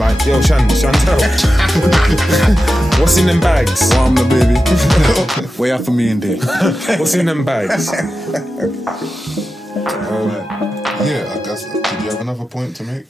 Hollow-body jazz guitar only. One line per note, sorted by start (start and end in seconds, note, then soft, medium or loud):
0.00 0.80 C#5 medium
1.69 1.93 G4 medium
1.94 2.19 G#4 medium
2.18 2.69 C5 loud
2.68 3.17 A#4 loud
3.17 3.42 G#4 medium
3.42 3.68 B4 loud
3.67 4.15 C#5 loud
4.16 4.40 C#5 loud
4.41 4.66 E5 loud
4.66 4.79 D#5 loud
4.80 5.13 C#5 medium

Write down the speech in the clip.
Like, yo, Shan, Chantel, what's in them bags? Warm the baby. Way up for me in there. What's in them bags? Um, yeah, I guess. Did you have another point to make?